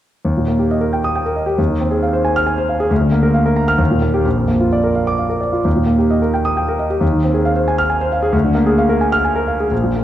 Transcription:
0.25 1.54 D#2 medium
0.37 0.55 A#2 soft
0.48 0.66 A#3 soft
0.59 0.77 G4 soft
0.71 0.89 D#5 soft
0.81 0.99 A#4 soft
0.93 1.10 G5 soft
1.04 1.22 D#6 medium
1.16 1.33 G5 soft
1.26 1.43 A#4 soft
1.36 1.54 D#5 soft
1.46 1.58 G4 medium
1.58 2.86 D#2 medium
1.70 1.88 D#3 soft
1.81 1.99 C4 soft
1.91 2.09 G#4 soft
2.03 2.21 F5 medium
2.13 2.31 C5 medium
2.25 2.42 G#5 medium
2.36 2.53 F6 medium
2.47 2.64 G#5 medium
2.58 2.75 C5 medium
2.69 2.86 F5 medium
2.80 2.91 G#4 medium
2.91 3.77 D2 medium
3.01 3.19 D3 soft
3.12 3.30 A#3 medium
3.23 3.41 A#4 medium
3.34 3.52 F5 medium
3.46 3.64 A#4 medium
3.56 3.75 A#5 medium
3.68 3.79 F6 medium
3.78 4.23 D#2 medium
3.91 4.09 A#2 soft
4.02 4.20 A#3 soft
4.14 4.25 G4 medium
4.25 5.61 A#1 medium
4.37 4.56 F2 soft
4.48 4.67 A#3 soft
4.60 4.79 F4 soft
4.73 4.91 D5 soft
4.84 5.02 A#4 soft
4.95 5.14 F5 soft
5.07 5.26 D6 medium
5.19 5.37 F5 soft
5.29 5.49 A#4 soft
5.41 5.60 D5 soft
5.53 5.65 F4 soft
5.65 6.97 D#2 medium
5.75 5.95 A#2 soft
5.86 6.06 A#3 soft
5.98 6.18 G4 soft
6.11 6.30 D#5 soft
6.22 6.41 A#4 soft
6.34 6.52 G5 soft
6.45 6.63 D#6 medium
6.57 6.75 G5 soft
6.68 6.86 A#4 soft
6.79 6.97 D#5 soft
6.90 7.01 G4 medium
7.01 8.29 D#2 medium
7.12 7.30 D#3 soft
7.24 7.41 C4 soft
7.34 7.52 G#4 soft
7.45 7.63 F5 medium
7.56 7.74 C5 medium
7.68 7.85 G#5 medium
7.78 7.96 F6 medium
7.90 8.08 G#5 medium
8.01 8.19 C5 medium
8.12 8.30 F5 medium
8.23 8.34 G#4 medium
8.32 9.66 D2 medium
8.45 8.62 D3 soft
8.55 8.73 A#3 medium
8.66 8.84 G#4 medium
8.78 8.96 F5 medium
8.89 9.07 A#4 medium
9.01 9.19 G#5 medium
9.12 9.31 F6 medium
9.25 9.43 G#5 medium
9.36 9.54 A#4 medium
9.48 9.67 F5 soft
9.60 9.72 G#4 medium
9.71 10.04 A#1 medium
9.83 10.02 A#2 soft
9.96 10.04 A#3 soft

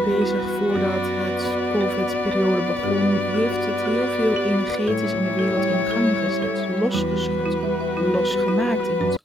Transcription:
0.00 0.77 E2 medium
0.00 0.04 G3 soft
0.00 0.71 G3 medium
0.00 0.71 G3 soft
0.00 4.84 B3 medium
0.00 0.04 F#4 medium
0.00 2.79 F#4 medium
0.00 0.71 F#4 soft
0.00 0.70 B4 medium
0.00 0.77 B4 medium
0.00 0.71 F#5 medium
0.04 0.15 B4 soft
0.22 0.32 E4 medium
0.40 0.50 B4 medium
0.58 0.68 G4 soft
0.75 1.43 F#2 medium
0.75 4.89 B3 medium
0.75 4.88 F#4 medium
0.75 0.86 B4 medium
0.75 4.89 D5 medium
0.75 4.87 D5 medium
0.93 1.04 D5 medium
1.28 1.38 B4 medium
1.45 2.10 B3 soft
1.45 2.10 F#4 soft
1.45 2.10 D5 medium
1.45 1.56 B5 soft
1.63 1.73 B5 medium
1.81 1.91 B4 medium
1.98 2.08 F#5 soft
2.14 2.79 B3 soft
2.14 2.79 F#4 soft
2.14 2.79 D5 soft
2.14 2.25 F#5 soft
2.31 2.42 B4 medium
2.49 2.59 F#5 medium
2.66 2.76 D5 soft
2.83 3.49 G2 medium
2.83 4.89 F#4 medium
2.83 2.93 G4 medium
3.01 3.11 B4 soft
3.34 3.44 G4 medium
3.50 4.15 B3 soft
3.50 4.15 F#4 soft
3.50 4.15 D5 medium
3.50 3.62 F#5 medium
3.69 3.79 F#5 medium
3.86 3.96 G4 medium
4.02 4.12 D5 soft
4.20 4.84 B3 soft
4.20 4.84 F#4 soft
4.20 4.30 D5 medium
4.20 4.84 D5 soft
4.36 4.46 G4 medium
4.54 4.64 D5 medium
4.70 4.80 B4 medium
4.87 5.53 A2 medium
4.87 9.00 G3 medium
4.87 6.93 C#4 medium
4.87 6.93 E4 medium
4.87 4.98 A4 medium
4.87 6.93 C#5 medium
4.87 6.93 E5 medium
5.05 5.15 C#5 medium
5.39 5.49 A4 medium
5.55 6.20 G3 soft
5.55 6.21 E4 soft
5.55 6.21 C#5 medium
5.55 5.66 G5 soft
5.73 5.83 G5 medium
5.91 6.01 A4 medium
6.08 6.18 E5 soft
6.25 6.90 G3 soft
6.25 6.90 E4 soft
6.25 6.90 C#5 soft
6.25 6.36 E5 soft
6.42 6.52 A4 medium
6.60 6.70 E5 medium
6.77 6.87 C#5 medium
6.92 7.60 E2 medium
6.92 9.17 B3 medium
6.92 7.04 E4 medium
6.92 9.02 F#4 medium
6.92 9.17 B4 medium
6.92 8.99 F#5 medium
7.11 7.21 G4 medium
7.46 7.56 E4 medium
7.62 8.27 G3 medium
7.62 8.27 F#4 soft
7.62 8.27 B4 medium
7.62 7.73 E5 soft
7.81 7.90 E5 medium
7.97 8.07 E4 medium
8.14 8.24 B4 medium
8.30 8.96 G3 soft
8.30 8.96 F#4 soft
8.30 8.96 B4 medium
8.30 8.41 B4 medium
8.48 8.58 E4 medium
8.65 8.76 B4 medium
8.83 8.93 G4 medium
9.00 9.17 F#2 medium
9.00 9.17 F#3 medium
9.00 9.17 D4 medium
9.00 9.17 F#4 medium
9.00 9.11 B4 medium
9.00 9.17 D5 medium

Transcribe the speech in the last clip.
bezig voordat het COVID-periode begon, heeft het heel veel energetisch in de wereld in gang gezet, losgeschud, losgemaakt in ons